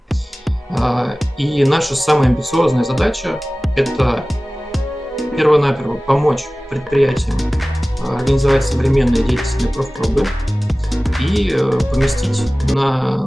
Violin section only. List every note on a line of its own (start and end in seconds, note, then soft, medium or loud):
0.11 1.64 G#3 medium
0.11 1.64 F#4 medium
0.11 3.38 A#4 medium
0.11 1.64 B4 medium
0.11 7.13 D#5 medium
1.65 3.40 G4 medium
1.65 3.40 C#5 medium
3.42 5.38 G#3 medium
3.42 5.38 F#4 medium
3.42 7.13 B4 medium
3.42 5.38 A#5 medium
5.40 7.15 E4 medium
5.40 7.15 G#4 medium
7.17 12.42 D#4 medium
7.17 8.70 F#4 medium
7.17 8.70 B4 medium
7.17 12.42 A#5 medium
8.71 10.46 C#4 medium
8.71 10.46 G4 medium
10.48 12.74 B3 medium
10.48 12.44 F#4 medium
12.46 12.74 D#4 medium
12.46 12.74 E4 medium
12.46 12.74 G#4 medium